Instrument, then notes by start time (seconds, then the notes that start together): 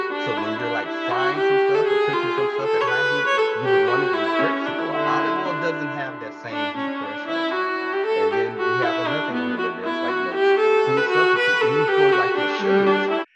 viola
Already playing: F#4
0.12 D4
0.37 E4
0.60 D4
0.86 E4
1.11 F#4
1.37 G4
1.75 A4
1.87 G#4
2.13 F4
2.37 G#4
2.62 A4
2.80 C#5
2.88 B4
3.27 C#5
3.38 A4
3.63 G4
3.88 F#4
4.13 E4
4.39 C#4
4.66 D4
4.78 E4
4.92 D3 E4
5.46 D4
6.52 D4
6.77 C#4
7.03 D4
7.27 E4
7.54 F#4
7.93 G4
8.06 A4
8.32 G4
8.58 F#4
8.82 E4
9.07 D4
9.33 B3
9.58 F#4
9.84 E4
10.08 F#4
10.34 G4
10.58 A4
10.97 B4
11.09 F#4
11.38 B4
11.61 A4
11.87 G4
12.12 F#4
12.37 D4
12.62 G3
12.86 D4
13.10 E4